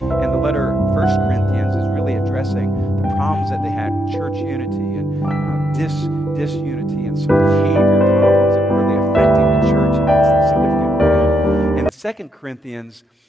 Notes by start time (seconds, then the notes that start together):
Already playing: C2 G3 C4 E4 C5
0.10 B4 E5
0.34 E4
0.56 G3
0.79 G2
1.02 G3 F#5
1.26 G2
1.50 C4
1.74 E4
1.98 B4
2.23 E4
2.49 G3
2.77 G2
3.04 G2 G5
3.32 G3
3.60 D4
3.86 E4
4.14 B4
4.41 E4
4.67 G3
4.95 D3
5.21 G3 G5 D6
5.28 E6 B6
5.48 D3
5.75 D4
6.02 E4
6.27 B4
6.54 E4
6.80 G3
7.06 D3
7.29 G2 E4 G4 B4
7.76 G3 B3 E4 G4 D5
8.01 C5
8.22 G4 B4 D5
8.70 G3 B3 E4 G4
9.15 D2 G4 B4 E5
9.61 G3 B3 E4 G4
10.07 D5 E5 G5
10.55 G3 B3 E4 G4
11.00 D#2 G4 A#4 D5
11.44 G3 A#3 D4 G4
11.86 D#5